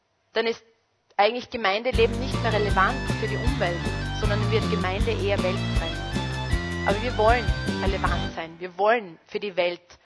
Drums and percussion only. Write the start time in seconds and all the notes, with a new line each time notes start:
1.94 kick, ride, shaker
2.13 ride, shaker
2.32 snare, ride, shaker
2.51 ride, shaker
2.69 kick, ride, shaker
2.89 ride, shaker
3.08 snare, ride, shaker
3.27 ride, shaker
3.47 kick, ride, shaker
3.66 ride, shaker
3.85 snare, ride, shaker
3.97 snare
4.05 ride, shaker
4.24 kick, ride, shaker
4.43 ride, shaker
4.54 snare
4.62 snare, ride, shaker
4.81 ride, shaker
5.00 kick, ride, shaker
5.19 ride, shaker
5.38 snare, ride, shaker
5.49 snare
5.57 ride, shaker
5.75 kick, ride, shaker
5.94 ride, shaker
6.13 snare, ride, shaker
6.32 ride, shaker
6.51 kick, ride, shaker
6.71 ride, shaker
6.89 snare, ride, shaker
7.10 ride
7.28 kick, ride, shaker
7.47 kick, ride, shaker
7.67 snare, ride, shaker
7.85 kick, ride, shaker
8.05 kick, floor tom, shaker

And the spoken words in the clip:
Dann ist eigentlich Gemeindeleben nicht mehr relevant für die Umwelt, sondern wird Gemeinde eher weltfremd. Aber wir wollen relevant sein. Wir wollen für die Welt